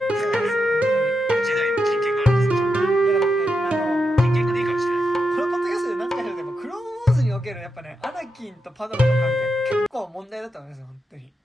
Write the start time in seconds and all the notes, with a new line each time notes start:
Already playing: C5
0.10 G#4
0.33 A#4, darbuka tek
0.40 G#4
0.48 A#4
0.82 C5
1.29 A#4, darbuka tek
1.78 G#4
2.26 G4, darbuka dum
2.50 F4
2.74 G4, darbuka ka
3.22 darbuka tek
3.47 F4
3.71 D#4
4.18 F4, darbuka dum
5.15 darbuka tek
6.11 darbuka tek
7.07 darbuka dum
7.56 darbuka ka
8.04 darbuka tek
8.93 D5
8.99 C5, darbuka dum
9.71 G#4